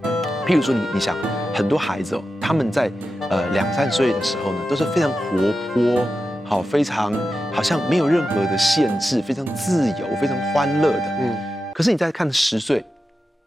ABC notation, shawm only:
X:1
M:6/8
L:1/16
Q:3/8=102
K:Gdor
V:1 name="Shawm"
e2 d2 c2 B3 c B2 | d4 z8 | z8 d e f2 | g3 e d2 c6 |
e2 d2 c2 B3 c B2 | d4 z8 | e2 d2 c2 d3 e f2 | g8 z4 |
g12- | g12 |]